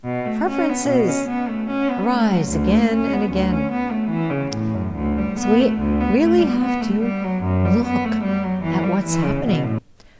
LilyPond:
\new Staff \with { instrumentName = "Cello" } { \clef bass \time 3/4 \key b \minor \tempo 4 = 74 b,16 a16 cis'16 b16 b,16 cis'16 b16 a16 cis'16 b16 a16 fis16 | d,16 a16 cis'16 b16 d,16 cis'16 b16 a16 e16 cis16 a,16 fis,16 | d,16 g16 b16 a16 d,16 b16 a16 g16 b16 a16 g16 fis16 | fis,16 g16 b16 a16 g16 fis16 e16 g16 e16 cis16 b,16 a,16 | }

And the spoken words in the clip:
preferences arise again and again. So we really have to look at what's happening.